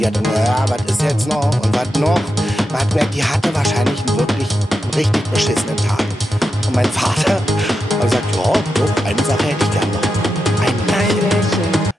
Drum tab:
HH |xxxxxxxxxxxxxxxx|xxoxxxoxxxoxxxox|xxoxxxoxxxoxxxox|xxoxxxoxxxoxxxox|
SH |----------------|----------------|----------------|----------------|
SD |----------------|o---o---o---o---|o---o---o---o---|o---o---o---o---|
T2 |----------------|--o--o--o--o--o-|-o--o--o--o--o--|o--o--o--o--o--o|
BD |----------------|o---o---o---o---|o---o---o---o---|o---o---o---o---|

HH |xxoxxxoxxxoxxxox|xxoxxxoxxxoxxxox|xxoxxxoxxxoxxxox|
SH |----------------|x-xxx-xxx-xxx-xx|x-xxx-xxx-xxx-xx|
SD |o---o---o---o---|o-o-o-o-o-o-o-o-|o-o-o-o-o-o-o-o-|
T2 |--o--o--o--o--o-|--o--o--o--o--o-|-o--o--o--o--o--|
BD |o-o-o---o---o---|o---o---o---o---|o---o---o---o---|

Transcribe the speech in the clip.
die hat gesagt, ja, was ist jetzt noch und was noch? Man hat gemerkt, die hatte wahrscheinlich einen wirklich richtig beschissenen Tag. Und mein Vater hat gesagt, ja, doch, eine Sache hätte ich gern noch. Ein Lächeln. Ein Lächeln.